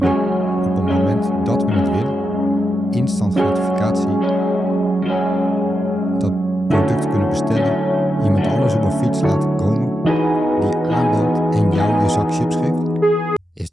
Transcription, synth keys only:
0.02 3.33 C#4 medium
0.02 3.34 F#4 medium
0.02 3.35 G#4 medium
0.07 3.36 C#5 medium
3.36 6.68 C#4 medium
3.36 6.69 F#4 medium
3.36 6.69 G#4 medium
3.41 6.70 C#5 medium
6.70 9.18 D3 medium
6.70 9.19 E4 medium
6.70 9.19 F#4 medium
6.70 9.20 A4 medium
6.75 9.21 C#5 medium
9.22 10.07 D3 soft
9.22 10.07 E4 soft
9.22 10.06 F#4 soft
9.22 10.08 A4 soft
9.22 10.08 C#5 soft
10.05 13.37 E3 medium
10.05 13.37 D#4 medium
10.05 13.37 F#4 medium
10.09 13.37 G#4 medium
10.09 13.37 B4 medium

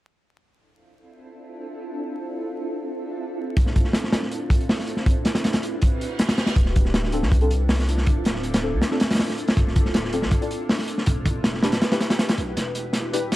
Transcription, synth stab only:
7.13 7.22 C4 medium
7.13 7.22 D4 medium
7.13 7.22 F4 medium
7.13 7.22 A4 medium
7.41 7.50 C4 medium
7.41 7.50 D4 medium
7.41 7.50 F4 medium
7.41 7.50 A4 medium
8.63 8.72 C4 medium
8.63 8.72 D4 medium
8.63 8.72 F4 medium
8.63 8.72 A4 medium
8.91 9.00 C4 medium
8.91 9.00 D4 medium
8.91 9.00 F4 medium
8.91 9.00 A4 medium
10.13 10.22 C4 medium
10.13 10.22 D4 medium
10.13 10.22 F4 medium
10.13 10.22 A4 medium
10.41 10.50 C4 medium
10.41 10.50 D4 medium
10.41 10.50 F4 medium
10.41 10.50 A4 medium
11.63 11.72 D4 medium
11.63 11.72 E4 medium
11.63 11.72 G4 medium
11.63 11.72 B4 medium
11.91 12.00 D4 medium
11.91 12.00 E4 medium
11.91 12.00 G4 medium
11.91 12.00 B4 medium
13.13 13.22 D4 medium
13.13 13.22 E4 medium
13.13 13.22 G4 medium
13.13 13.22 B4 medium

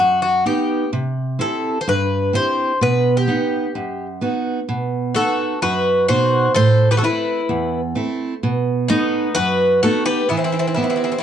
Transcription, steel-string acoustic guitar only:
0.00 0.44 F#2 medium
0.46 0.83 B3 soft
0.46 0.83 D#4 soft
0.46 0.84 F#5 soft
0.93 1.38 C3 medium
1.39 1.77 C4 soft
1.39 1.77 E4 soft
1.39 1.77 G4 soft
1.88 2.33 G2 medium
2.33 2.71 C4 soft
2.33 2.72 E4 soft
2.33 2.72 G4 soft
2.81 3.26 B2 medium
3.27 3.65 B3 soft
3.27 3.65 D#4 soft
3.27 3.66 F#5 medium
3.75 4.20 F#2 medium
4.21 4.59 B3 soft
4.21 4.59 D#4 soft
4.21 4.59 F#4 soft
4.69 5.14 B2 medium
5.15 5.53 B3 soft
5.15 5.53 D#4 soft
5.15 5.53 F#4 soft
5.62 6.08 F#2 medium
6.09 6.47 B2 soft
6.09 6.47 D#4 soft
6.09 6.47 F#4 soft
6.56 7.01 A2 medium
7.03 7.40 A3 soft
7.03 7.40 C4 soft
7.03 7.41 E4 medium
7.49 7.95 E2 medium
7.95 8.33 A3 medium
7.95 8.33 C4 soft
7.95 8.33 E4 soft
8.43 8.88 B2 medium
8.90 9.27 A3 soft
8.90 9.27 B3 soft
8.90 9.27 D#4 medium
9.37 9.82 F#2 medium
9.83 10.21 A3 soft
9.83 10.21 B3 soft
9.83 10.21 D#4 medium
10.31 10.76 E3 medium
10.77 11.14 B3 soft
10.77 11.14 E4 soft
10.77 11.15 G4 soft

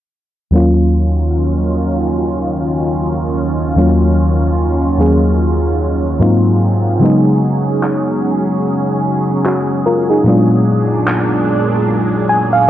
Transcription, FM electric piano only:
0.51 3.72 D#2 medium
0.51 3.73 F#3 medium
0.51 3.74 A#3 medium
0.51 3.74 C#4 medium
0.56 3.75 F4 medium
3.76 4.97 D#2 medium
3.76 4.98 F#3 medium
3.76 4.98 A#3 medium
3.76 4.99 C#4 medium
3.76 5.00 F4 medium
4.98 6.20 D#2 medium
4.98 6.19 F#3 soft
4.98 6.19 A#3 soft
4.98 6.21 C#4 soft
4.98 6.22 G#4 medium
6.20 7.01 G#2 medium
6.20 7.00 F#3 medium
6.20 7.02 A#3 medium
6.20 7.02 C4 medium
6.20 7.02 D#4 medium
6.20 7.03 F4 medium
6.99 10.21 C#3 medium
6.99 10.22 F#3 medium
6.99 10.22 G#3 medium
6.99 10.23 B3 medium
7.05 9.42 D#4 medium
9.46 9.84 C#4 soft
9.46 9.84 F#4 medium
9.86 10.08 F4 medium
9.86 10.08 A#4 medium
10.10 10.48 D#4 soft
10.10 10.48 G#4 medium
10.24 12.64 A#2 medium
10.24 12.65 F#3 medium
10.24 12.65 G#3 medium
10.24 12.66 B3 medium
10.28 12.66 D4 medium
10.28 12.67 F4 medium
12.29 12.51 G#5 medium
12.53 12.68 F5 medium

